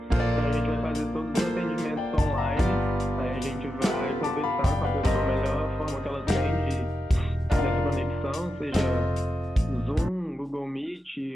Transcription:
Already playing: grand piano A#3 D4 A4 C5 D5
0.10 fingered electric bass A#1, grand piano A#2 A#3 F4 A4 C5, kick, crash
0.20 grand piano D5
0.53 closed hi-hat
0.95 closed hi-hat
1.34 grand piano A#3 F4 A4 C5, snare, closed hi-hat
1.78 snare, closed hi-hat
1.97 grand piano D5 G5
2.18 fingered electric bass F#1, grand piano D5 A5, kick, closed hi-hat
2.38 grand piano F5 A#5
2.57 fingered electric bass G1, grand piano G2 B3 F4 G4 D5, kick, closed hi-hat
3.00 closed hi-hat
3.42 closed hi-hat
3.81 grand piano B3 F4 G4 A4, snare, closed hi-hat
3.90 grand piano B4
4.23 grand piano A5 D6, closed hi-hat
4.44 grand piano F5 B5
4.64 fingered electric bass F#1, grand piano D5 G5, kick, closed hi-hat
4.84 grand piano B4 F5
5.03 fingered electric bass G1, grand piano G2 C4 G4 A#4 D#5, kick, closed hi-hat
5.46 closed hi-hat
5.88 closed hi-hat
6.27 fingered electric bass F1, grand piano D#4 G4 A#4 F5, snare, closed hi-hat
6.71 closed hi-hat
7.11 fingered electric bass E1, kick, closed hi-hat
7.50 fingered electric bass F1, grand piano D4 F4 A#4 D#5, kick, closed hi-hat
7.59 grand piano F5
7.92 closed hi-hat
8.34 closed hi-hat
8.72 fingered electric bass F1, grand piano C4 F4 A4 D#5, snare, closed hi-hat
9.16 closed hi-hat
9.56 fingered electric bass A1, kick, closed hi-hat
9.97 fingered electric bass A#1, grand piano A3 C4 D4, kick, closed hi-hat

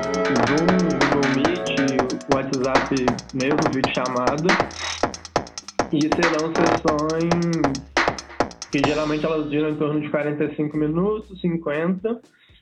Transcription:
Already playing: analog synth pad F#3 C#4 G#4 A4 E5
0.03 closed hi-hat
0.14 analog synth bass B1, analog synth pad B2, closed hi-hat
0.25 closed hi-hat, struck metal
0.36 kick, closed hi-hat
0.40 kick
0.43 analog synth bass B1, kick, closed hi-hat, struck metal
0.57 analog synth pad B3, closed hi-hat
0.68 kick, closed hi-hat, struck metal
0.79 closed hi-hat
0.90 analog synth pad C#5, closed hi-hat
1.01 analog synth bass B1, snare, closed hi-hat, struck metal
1.12 kick, closed hi-hat
1.23 analog synth bass F#1, closed hi-hat, struck metal
1.26 struck metal
1.28 struck metal
1.31 closed hi-hat, struck metal
1.45 kick, closed hi-hat, struck metal
1.55 closed hi-hat
1.66 analog synth bass A1, closed hi-hat
1.77 closed hi-hat, struck metal
1.88 closed hi-hat
1.99 kick, closed hi-hat
2.10 closed hi-hat
2.21 closed hi-hat
2.32 kick, closed hi-hat
2.53 closed hi-hat
2.64 closed hi-hat
2.75 kick, snare, closed hi-hat
2.86 closed hi-hat
2.97 closed hi-hat
3.08 kick, closed hi-hat
3.19 closed hi-hat
3.29 closed hi-hat
3.40 closed hi-hat
3.51 kick
3.58 kick, closed hi-hat
3.66 kick
3.73 closed hi-hat
3.84 kick, closed hi-hat
3.95 closed hi-hat
4.06 closed hi-hat
4.16 closed hi-hat
4.27 kick, closed hi-hat
4.38 closed hi-hat
4.49 snare, closed hi-hat
4.60 kick, closed hi-hat
4.71 closed hi-hat
4.73 closed hi-hat
4.76 closed hi-hat
4.79 closed hi-hat
4.82 closed hi-hat
4.84 closed hi-hat
4.87 closed hi-hat
4.90 closed hi-hat
4.92 closed hi-hat
4.95 closed hi-hat
4.98 closed hi-hat
5.01 kick, closed hi-hat
5.14 closed hi-hat
5.25 closed hi-hat
5.36 kick, closed hi-hat
5.47 closed hi-hat
5.58 closed hi-hat
5.68 closed hi-hat
5.79 kick, closed hi-hat
6.01 closed hi-hat
6.12 kick, closed hi-hat
6.23 snare, closed hi-hat
6.34 closed hi-hat
6.39 closed hi-hat
6.55 kick, closed hi-hat
6.58 kick
6.61 kick
6.64 kick, closed hi-hat
6.66 kick
6.69 kick
6.72 kick
6.74 kick, closed hi-hat
6.88 kick, closed hi-hat
6.99 closed hi-hat
7.10 closed hi-hat
7.21 closed hi-hat
7.31 kick, closed hi-hat
7.42 closed hi-hat
7.53 closed hi-hat
7.64 kick, closed hi-hat
7.75 closed hi-hat
7.97 snare, closed hi-hat
8.08 kick, closed hi-hat
8.18 closed hi-hat
8.40 kick, closed hi-hat
8.51 closed hi-hat
8.62 closed hi-hat
8.73 closed hi-hat
8.78 closed hi-hat
8.84 kick, closed hi-hat, crash
8.89 closed hi-hat

